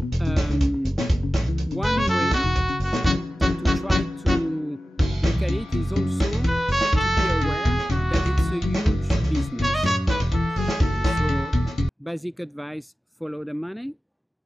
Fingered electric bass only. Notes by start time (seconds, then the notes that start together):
0.12 E1
0.49 C#2
0.85 F#1
1.10 F#1
1.46 C#2
1.71 muted fingered electric bass stroke
1.83 F#1
2.07 F#2
2.44 E1
2.80 F#1
3.04 F#1
3.41 F#1
3.65 F#1
3.90 F#1
4.26 F#1
4.99 F#1
5.36 C#2
5.60 muted fingered electric bass stroke
5.72 F#1
5.96 F#2
6.33 E1
6.68 F#1
6.93 F#1
7.29 E1
7.65 E1
7.89 E1
8.26 C#2
8.62 F#1
8.86 F#1
9.23 C#2
9.59 F#1
9.83 F#2
10.20 E1
10.56 F#1
10.80 F#1
11.17 E1
11.53 E1
11.78 E1